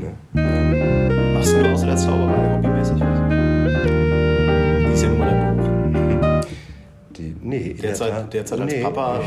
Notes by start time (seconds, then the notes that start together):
0.35 D#2 D#4
0.45 G3 D4 F4
0.73 C5
0.81 G3 D4 F4
0.89 C2
1.09 A#4
1.17 A#3 D4 D#4 F4
1.44 F2 G#4
1.54 A#3 D4 D#4 G4
1.63 G4
1.82 F4
1.91 G#3 D#4 G4
2.28 G#3 D#4 G4
2.36 A#1
2.64 G#3 C4 D4 G4
2.91 D#2
3.01 G#3 C4 D4 G#4
3.30 D#4
3.38 G3 D4 F4
3.67 C5
3.75 G3 D4 F4
3.83 D#2 A#4
4.11 G3 D4 F4
4.38 D#2
4.48 G3 D4 G4
4.84 G3 D4 F4
5.21 G3 D4 G4
5.30 A#1
5.58 G3 D4 F4
5.84 D#2
5.94 G3 D4 F4
6.21 D#2 G3 D4 F4 D#5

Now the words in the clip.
Ne? Ähm, Machst du außer der Zauberei hobbymäßig was? Die ist ja nun mal dein Beruf. Die, nee, derzeit, der derzeit als nee, Papa nicht.